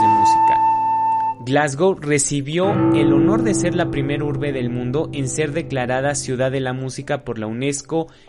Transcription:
Already playing: harp A2 E3 E4, ocarina A5
0.07 harp C4
2.63 harp A1 E2
2.69 harp C3 G3
2.75 harp E4 A4

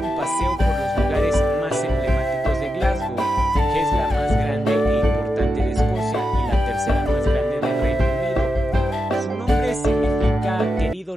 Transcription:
Already playing: nylon-string guitar E3 B3 E4 G4, charango E4 G4 B4 E5 G5
0.02 pan flute E5, quena A5
0.21 charango E4 B4 E5 G5, pan flute G5, quena B5, bombo rim
0.39 charango E4 B4 G5, bombo low
0.58 nylon-string guitar G2, charango G4 B4 D5 G5 B5, pan flute D5, quena G5, bombo low
0.96 nylon-string guitar B3 D4 G4, charango B4 D5 G5 B5, bombo rim, bombo low
1.14 pan flute A4, charango B4 D5 B5, quena D5, bombo low
1.33 nylon-string guitar D3, charango G4 B4 D5 G5 B5, bombo low
1.70 nylon-string guitar B2 D4 G4, charango B4 D5 G5 B5, pan flute B4, quena E5, bombo rim
1.84 pan flute C5
1.88 charango B4 D5 B5, bombo low
2.07 nylon-string guitar C3, charango E4 G4 C5 E5 G5, bombo low
2.44 nylon-string guitar C4 E4 G4, charango E4 C5 E5 G5, bombo rim, bombo low
2.64 charango E4 C5 G5
2.81 nylon-string guitar G2, charango E4 G4 C5 E5 G5, pan flute C5, quena G5, bombo low
2.99 pan flute E5, quena A5
3.17 nylon-string guitar C4 E4 G4, charango E4 C5 E5 G5, pan flute G5, quena B5, bombo rim
3.37 charango E4 C5 G5, bombo low
3.54 nylon-string guitar D3, charango A4 D5 F#5, pan flute D5, quena B5, bombo low
3.59 quena A5
3.92 nylon-string guitar A3 D4 F#4, charango A4 D5 F#5, bombo low
4.10 pan flute D5, charango D5 F#5, quena G5, bombo low
4.14 quena F#5
4.29 nylon-string guitar A2, charango A4 D5 F#5, bombo low
4.65 nylon-string guitar A3 D4 F#4, pan flute A4, charango A4 D5 F#5, quena C#5, bombo rim
4.78 quena D5
4.85 charango D5 F#5, bombo low
5.02 nylon-string guitar A2, charango A4 D5 F#5, bombo low
5.38 nylon-string guitar A3 D4 F#4, charango A4, bombo low
5.42 charango D5 F#5
5.59 charango D5 F#5, bombo low
5.76 nylon-string guitar A2, charango A4 D5 F#5, pan flute D5, quena F#5, bombo low
5.94 pan flute E5, quena A5
6.13 nylon-string guitar A3 D4 F#4, charango A4 D5 F#5, pan flute F#5, quena C6, bombo rim
6.19 quena B5
6.33 charango D5 F#5, bombo low
6.50 nylon-string guitar G2, charango G4 B4 D5 G5 B5, pan flute D5, quena G5, bombo low
6.87 nylon-string guitar B3 D4 G4, charango B4 D5 G5 B5, bombo rim, bombo low
7.06 pan flute A4, charango B4 D5 B5, quena D5, bombo low
7.24 nylon-string guitar D3, charango G4 B4 D5 G5 B5, bombo low
7.61 nylon-string guitar B2 D4 G4, charango B4 D5 G5 B5, pan flute C5, quena F#5, bombo rim
7.66 quena E5
7.82 charango B4 D5 B5, bombo low
7.99 nylon-string guitar C3, charango E4 G4 C5 E5 G5, bombo low
8.35 nylon-string guitar C4 E4 G4, charango E4 C5 E5 G5, bombo rim, bombo low
8.55 charango E4 C5 G5, bombo low
8.73 nylon-string guitar G2, charango E4 G4 C5 E5 G5, pan flute C5, quena G5, bombo low
8.92 pan flute E5, quena A5
9.10 nylon-string guitar C4 E4 G4, charango E4 C5 E5 G5, pan flute D5, quena G5, bombo rim
9.30 charango E4 C5 G5
9.48 nylon-string guitar D3, charango A4 D5 F#5, pan flute D5, quena F#5, bombo low
9.66 pan flute B4, quena E5
9.84 nylon-string guitar A3 D4 F#4, charango A4 D5 F#5, pan flute A4, quena D5, bombo rim, bombo low
10.03 charango D5 F#5, bombo low
10.20 nylon-string guitar A2, charango A4 D5 F#5, bombo low
10.41 pan flute D5, quena F#5
10.58 nylon-string guitar A3 D4 F#4, charango A4 D5 F#5, pan flute B4, quena E5, bombo rim
10.77 charango D5 F#5, bombo low

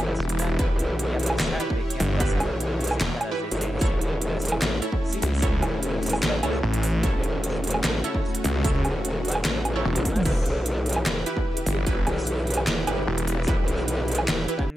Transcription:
Already playing: supersaw synth E3 E4 G4 B4
0.00 wobble bass G1
0.19 detuned saw bass E1
0.29 closed hi-hat
0.39 open hi-hat
0.59 wobble bass E1, synth stab E4 G4 B4, supersaw synth C#5, kick, closed hi-hat
0.79 wobble bass B1, closed hi-hat
0.99 closed hi-hat
1.19 closed hi-hat
1.23 closed hi-hat
1.26 closed hi-hat, low woodblock
1.40 wobble bass E1, snare, clap, closed hi-hat
1.60 synth stab E4 G4 B4, closed hi-hat
1.70 kick
1.90 closed hi-hat
2.00 detuned saw bass G1, open hi-hat
2.20 synth stab E4 G4 B4, kick, closed hi-hat
2.40 wobble bass B1, closed hi-hat, low woodblock
2.60 closed hi-hat
2.81 closed hi-hat
2.84 closed hi-hat
2.87 closed hi-hat, low woodblock
3.01 detuned saw bass E1, snare, clap, closed hi-hat
3.21 closed hi-hat, low woodblock
3.31 synth stab E4 G4 B4
3.51 wobble bass G1, closed hi-hat
3.61 open hi-hat
3.81 wobble bass A1, supersaw synth A3 C#4 E4, synth stab E4 A4 C#5, kick, closed hi-hat
4.01 wobble bass E1, closed hi-hat
4.22 closed hi-hat
4.42 closed hi-hat
4.45 closed hi-hat
4.48 closed hi-hat, low woodblock
4.62 wobble bass A1, snare, clap, closed hi-hat
4.82 synth stab E4 A4 C#5, closed hi-hat
4.92 kick
5.13 closed hi-hat
5.22 detuned saw bass C#2, open hi-hat
5.42 synth stab E4 A4 C#5, kick, closed hi-hat
5.62 wobble bass E1, closed hi-hat, low woodblock
5.83 closed hi-hat
6.03 closed hi-hat
6.06 closed hi-hat
6.09 closed hi-hat, low woodblock
6.23 wobble bass A1, snare, clap, closed hi-hat
6.43 wobble bass C#2, synth stab E4 A4 C#5, closed hi-hat, low woodblock
6.63 detuned saw bass A1
6.74 closed hi-hat
6.83 open hi-hat
7.03 wobble bass A1, synth stab E4 A4 C#5, supersaw synth F#4, kick, closed hi-hat
7.24 wobble bass E1, closed hi-hat
7.44 closed hi-hat
7.64 closed hi-hat
7.67 closed hi-hat
7.70 closed hi-hat, low woodblock
7.84 wobble bass A1, snare, clap, closed hi-hat
8.04 synth stab E4 A4 C#5, closed hi-hat
8.15 kick
8.35 closed hi-hat
8.44 detuned saw bass C#2, open hi-hat
8.64 synth stab E4 A4 C#5, kick, closed hi-hat
8.85 wobble bass E1, closed hi-hat, low woodblock
9.05 closed hi-hat
9.25 closed hi-hat
9.28 closed hi-hat
9.31 closed hi-hat, low woodblock
9.45 wobble bass A1, snare, clap, closed hi-hat
9.65 closed hi-hat, low woodblock
9.75 synth stab E4 A4 C#5
9.85 detuned saw bass E1, high tom
9.96 wobble bass A1, closed hi-hat, high tom
10.05 kick, open hi-hat
10.16 closed hi-hat, mid tom
10.25 wobble bass E1, supersaw synth E3 E4 G4 B4, synth stab E4 G4 B4, kick, closed hi-hat, crash
10.46 wobble bass B1, closed hi-hat
10.66 closed hi-hat
10.86 closed hi-hat
10.89 closed hi-hat
10.93 closed hi-hat, low woodblock
11.06 wobble bass E1, snare, clap, closed hi-hat
11.26 synth stab E4 G4 B4, closed hi-hat
11.37 kick
11.57 closed hi-hat
11.66 detuned saw bass G1, open hi-hat
11.87 synth stab E4 G4 B4, kick, closed hi-hat
12.07 wobble bass B1, closed hi-hat, low woodblock
12.27 closed hi-hat
12.47 closed hi-hat
12.50 closed hi-hat
12.54 closed hi-hat, low woodblock
12.67 wobble bass E1, snare, clap, closed hi-hat
12.87 wobble bass G1, synth stab E4 G4 B4, closed hi-hat, low woodblock
13.07 detuned saw bass E1
13.18 closed hi-hat
13.27 open hi-hat
13.48 wobble bass E1, synth stab E4 G4 B4, kick, closed hi-hat
13.68 wobble bass B1, closed hi-hat
13.88 closed hi-hat
14.08 closed hi-hat
14.12 closed hi-hat
14.15 closed hi-hat, low woodblock
14.28 wobble bass E1, snare, clap, closed hi-hat
14.48 synth stab E4 G4 B4, closed hi-hat
14.59 kick

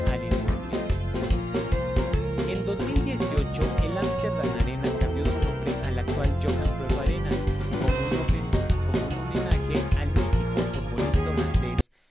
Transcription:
Already playing: tonewheel organ F3 A3 C4 A4, string section F3 A3 C4 F4, alto saxophone C5
0.00 grand piano F4 D#5
0.06 fingered electric bass A1, kick, closed hi-hat
0.31 grand piano A3 C4 F4 C5, kick, snare, closed hi-hat
0.39 grand piano A3 C4 F4 A4
0.48 fingered electric bass C2, kick, closed hi-hat
0.72 grand piano A3 C4 F4 D#5, tonewheel organ C5 D#5, snare, closed hi-hat
0.89 fingered electric bass F#1, tonewheel organ A4 C5, kick, snare
1.13 fingered electric bass A1, grand piano A3 C4 F4 C5, tonewheel organ F4 A4, snare
1.21 grand piano A3 C4 F4 C5, snare
1.30 fingered electric bass A#1, grand piano A#2, tonewheel organ F3 A#3 C#4 A4, string section A#3 C#4, kick, closed hi-hat
1.36 tonewheel organ A#4
1.54 grand piano A#3 C#4 F4 C#5, alto saxophone A#4, snare, closed hi-hat
1.64 grand piano A#3 C#4 F4 C#5
1.72 fingered electric bass C2, alto saxophone C5, kick, closed hi-hat
1.96 grand piano A#3 C#4 F4 A#4, kick, snare, closed hi-hat
2.06 grand piano A#3 C#4 F4 C#5
2.13 fingered electric bass C#2, alto saxophone A#4, kick, closed hi-hat
2.38 grand piano A#3 C#4 F4 A4, snare, closed hi-hat
2.53 fingered electric bass A#1, closed hi-hat
2.79 fingered electric bass A1, grand piano A#3 C#4 F4 C5, snare, closed hi-hat
2.88 grand piano A#3 C#4 F4 A4
2.95 fingered electric bass A#1, grand piano A#2, tonewheel organ F#3 A#3 C#4 A4, string section F#3 C#4 F#4, kick, closed hi-hat
3.00 tonewheel organ A#4
3.20 grand piano A#3 C#4 F#4 C#5, alto saxophone C#5, snare, closed hi-hat
3.29 grand piano A#3 C#4 F#4 D#5
3.37 fingered electric bass C#2, alto saxophone D#5, kick, closed hi-hat
3.61 grand piano A#3 C#4 F#4 C#5, kick, snare, closed hi-hat
3.69 grand piano A#3 C#4 F#4 C5
3.78 fingered electric bass A1, alto saxophone C#5, kick, closed hi-hat
4.02 grand piano A#3 C#4 F#4 C#5, snare, closed hi-hat
4.18 fingered electric bass A#1, closed hi-hat
4.44 grand piano A#3 C#4 F#4 A#4, snare, closed hi-hat
4.52 grand piano A#3 C#4 F#4 A#4
4.60 fingered electric bass C2, grand piano C3, tonewheel organ E3 A#3 C4 G4, string section G3 C4 E4, kick, closed hi-hat
4.84 grand piano A#3 E4 G4 C5, alto saxophone A4, snare, closed hi-hat
4.93 grand piano A#3 E4 G4 C5
5.00 fingered electric bass E2, kick, closed hi-hat
5.25 grand piano A#3 E4 G4 C5, alto saxophone A#4, kick, snare, closed hi-hat
5.35 grand piano A#3 E4 G4 A4
5.42 fingered electric bass C2, kick, closed hi-hat
5.67 grand piano A#3 E4 G4 D5, snare, closed hi-hat
5.82 fingered electric bass F1, alto saxophone G4, closed hi-hat
6.07 fingered electric bass G1, grand piano A#3 E4 G4 A4, snare, closed hi-hat
6.16 grand piano A#3 E4 G4 C5
6.24 fingered electric bass F1, string section F3 A3 F4, tonewheel organ F3 A3 C4 A4, alto saxophone F4, kick, closed hi-hat
6.48 grand piano A3 C4 F4 C5, snare, closed hi-hat
6.57 grand piano A3 C4 F4 D#5
6.65 fingered electric bass A1, alto saxophone F4, kick, closed hi-hat
6.89 grand piano A3 C4 F4 A4, kick, snare, closed hi-hat
6.99 grand piano A3 C4 F4 C5
7.05 fingered electric bass G1, grand piano G2, tonewheel organ F3 B3 D4 G4, string section G3 B3 D4 F4, alto saxophone G4, kick, closed hi-hat
7.31 grand piano G3 D4 F4 B4, snare, closed hi-hat
7.47 fingered electric bass G1, kick, snare
7.60 snare
7.70 fingered electric bass A1, grand piano G3 D4 F4 B4, snare
7.80 grand piano G3 D4 F4 B4, snare
7.87 fingered electric bass C2, grand piano C3, tonewheel organ D#3 A#3 C4 F#4, saxophone section D#4 F#4 C5, kick, crash
8.12 grand piano A#3 D#4 F#4 C5, snare, closed hi-hat
8.28 fingered electric bass A#1, saxophone section D#4 G#4, kick, closed hi-hat
8.53 fingered electric bass F#1, grand piano A#3 D#4 F#4 D#5, kick, snare, closed hi-hat
8.69 fingered electric bass F1, tonewheel organ F3 A3 D#4 F4, saxophone section A3 D#4 F#4, kick, closed hi-hat
8.74 tonewheel organ F#4
8.94 fingered electric bass A1, grand piano A3 F4 F#4 D#5, snare, closed hi-hat
9.10 fingered electric bass C2, saxophone section A3 D#4 F#4, closed hi-hat
9.34 fingered electric bass C2, grand piano A3 F4 F#4 D#5, snare, closed hi-hat
9.51 fingered electric bass C#2, grand piano C#3, tonewheel organ F3 A#3 C4 G#4, saxophone section F4 G#4, kick, closed hi-hat
9.57 tonewheel organ C#4
9.75 grand piano A#3 F4 G#4 C#5, snare, closed hi-hat
9.91 fingered electric bass F1, kick, closed hi-hat
10.16 grand piano A#3 F4 G#4 C#5, saxophone section D4 F4 A#4, kick, snare, closed hi-hat
10.33 fingered electric bass A#1, grand piano A#2, tonewheel organ F3 A#3 D4 G#4, kick, closed hi-hat
10.57 grand piano A#3 F4 G#4 D5, snare, closed hi-hat
10.73 fingered electric bass G#1, closed hi-hat
10.97 fingered electric bass D2, grand piano A#3 F4 G#4 D5, snare, closed hi-hat
11.14 fingered electric bass D#2, grand piano D#3, tonewheel organ F3 C#4 G#4 F5, saxophone section C#4 F4 G#4, kick, closed hi-hat
11.19 tonewheel organ G#3
11.38 grand piano C#4 F#4 G#4 F5, snare, closed hi-hat
11.54 fingered electric bass A#1, saxophone section C#4 F4 G#4, kick, closed hi-hat

